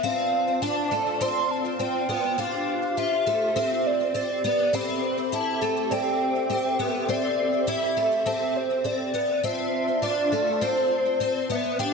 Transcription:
0.03 C4 F4 C5 D5 F5 A5
0.62 D4 A5
0.91 A3
1.21 C4 C6
1.51 A5
1.79 C4 G5
2.09 B3
2.38 D4 G4 F5
2.97 F4 E5
3.26 A3
3.56 C4
3.86 D5
4.14 C4 D5
4.44 B3 D5
4.73 C4 A4 E5 B5
5.32 E4 E5 A5
5.61 A3
5.91 C4 D5 G5
6.50 C4
6.79 B3
7.08 C4 D5 E5
7.67 E4 E5
7.97 A3
8.26 C4 E5 A5
8.57 C5
8.84 C4 D5
9.14 B3
9.43 C4 F4 C5 D5 E5 A5
10.02 D4 D5
10.32 A3
10.61 C4 C5
11.20 C4
11.50 B3 E5
11.79 D4 G4 F5 G5

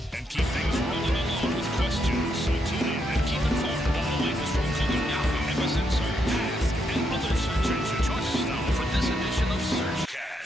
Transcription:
0.38 E1 E3 G#3 B3 E4 G#4, kick, crash
0.55 E1 E3 G#3 B3 E4 G#4, open hi-hat
0.65 kick
0.73 E1 E3 G#3 B3 E4 G#4 D5, snare, open hi-hat
0.90 E1 E3 G#3 B3 B4, open hi-hat
0.94 E4 G#4
1.07 E1 E3 G#3 B3 E4 D5, kick, open hi-hat
1.11 G#4
1.25 E1 E3 G#3 B3 E4 G#4 B4, open hi-hat
1.41 B1 E3 G#3 D5, snare, open hi-hat
1.45 B3 E4 G#4
1.61 A1 E3 G#3 B3 E4 G#4 B4, open hi-hat
1.78 E1 E3 G#3 B3 E4 G#4 D5, kick, open hi-hat
1.94 E1 E3 G#3 B3 B4, open hi-hat
1.99 E4 G#4
2.04 kick
2.11 E1 E3 G#3 B3 B4, snare, open hi-hat
2.15 E4 G#4
2.30 E1 E3 G#3 B3 E4 G#4, open hi-hat
2.46 E1 E3 G#3 B3 E4 G#4, kick, open hi-hat
2.64 E1 E3 G#3 B3 E4 G#4, open hi-hat
2.81 E1 E3 G#3 B3 E4 G#4, snare, open hi-hat
2.99 C#2 E3 G#3 B3 E4 G#4 G5, open hi-hat
3.15 D2 D3 A3 D4, kick, open hi-hat
3.19 F#4 A4 E5
3.32 D2 D3 A3 D4 F#4 A4 D5, open hi-hat
3.42 kick
3.51 D2 D3 A3 D4 F#4 A4, snare, open hi-hat
3.67 D2 D3 A3, open hi-hat
3.71 D4 F#4 A4
3.85 D2 D3 A3 D4 F#4, kick, open hi-hat
3.89 A4
4.03 D2 D3 A3 D4 F#4 A4 B4, open hi-hat
4.19 A1 D3 A3 D4 F#4 A4, snare, open hi-hat
4.23 A4
4.37 F#2 D3 A3 D4 E4 F#4 A4, open hi-hat
4.54 D2 D3 A3 D4 F#4 A4, kick, open hi-hat
4.71 D2 D3 A3 D4 F#4, open hi-hat
4.75 A4
4.81 kick
4.87 D2 D3 A3 D4 F#4 A4, snare, open hi-hat
5.05 D2 D3 A3 D4 F#4, open hi-hat
5.09 A4
5.22 D2 D3 A3 D4 F#4 A4, kick, open hi-hat
5.40 D2 D3 A3 D4 F#4 A4, open hi-hat
5.57 D2 D3 A3 D4 F#4 A4, snare, open hi-hat
5.75 B1 D3 A3 D4 F#4 A4, kick, open hi-hat
5.92 A1 A2 E3 A3 C#4 E4 A4, kick, crash
6.09 A1 A2 E3 A3 C#4 E4, open hi-hat
6.14 A4
6.18 kick
6.25 A1 A2 E3 A3, snare, open hi-hat
6.30 C#4 E4 A4
6.42 A1 A2 E3, open hi-hat
6.47 A3 C#4 E4 A4
6.61 A1 A2 E3 A3 C#4 E4, kick, open hi-hat
6.66 A4
6.78 A1 A2 E3 A3 C#4 E4, open hi-hat
6.82 A4
6.95 E1 A2 E3 A3 C#4 E4, snare, open hi-hat
6.99 A4
7.12 C#2 A2 E3 A3 C#4 E4 G5, open hi-hat
7.17 A4
7.29 A1 A2 E3 A3 C#4 E4 A4 E5, kick, open hi-hat
7.47 A1 A2 E3 A3 C#4 E4 A4 E5, open hi-hat
7.56 kick
7.64 A1 A2 E3 A3, snare, open hi-hat
7.68 C#4 E4 A4
7.82 A1 A2 E3 A3 C#4 E4, open hi-hat
7.86 A4
7.98 A1 A2 E3 A3 C#4 E4, kick, open hi-hat
8.03 A4
8.16 A1 A2 E3 A3 C#4 E4 A4, open hi-hat
8.21 B4
8.34 A1 A2 E3 A3 C#4 E4 A4, snare, open hi-hat
8.50 C#2 A2 E3 A3 C#4 E4 A4, open hi-hat
8.67 B1 B2 D#3 F#3 B3 D#4 F#4 B4, kick, open hi-hat
8.85 B1 B2 D#3 F#3 B3 D#4 B4, open hi-hat
8.94 kick
9.02 B1 B2 D#3 F#3 B3, snare, open hi-hat
9.06 D#4 B4
9.21 B1 B2 D#3 F#3 B3 D#4, open hi-hat
9.25 B4
9.37 B1 B2 D#3 F#3 B3, kick, open hi-hat
9.41 D#4 B4
9.54 B1 B2 D#3 F#3 B3 D#4, open hi-hat
9.58 B4
9.70 F#1 B2 D#3 F#3 B3 D#4 B4, snare, open hi-hat
9.88 E2 B2 D#3 F#3 B3 D#4 B4, open hi-hat

